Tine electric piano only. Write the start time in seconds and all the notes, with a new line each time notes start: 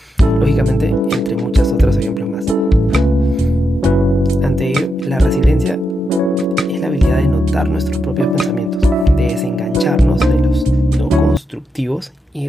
0.20 G3 C#4 E4 A4
0.90 G3 C#4 E4 B4
1.56 G3 C#4 E4 B4
2.47 G3 C#4 E4 A4
2.92 A3 C#4 F4 B4
3.83 F#3 C#4 E4 B4
5.20 F#3 C#4 E4 A4
6.10 F#3 C#4 E4 B4
6.19 C#5
7.01 F#3 D4 E4 C#5
8.18 F#3 D4 E4 D5
8.83 F#3 D4 E4 D5
8.92 E5
9.74 F#3 D4 E4 B4
10.19 A#3 D4 D#4 C5
11.10 F#3 D4 E4 C#5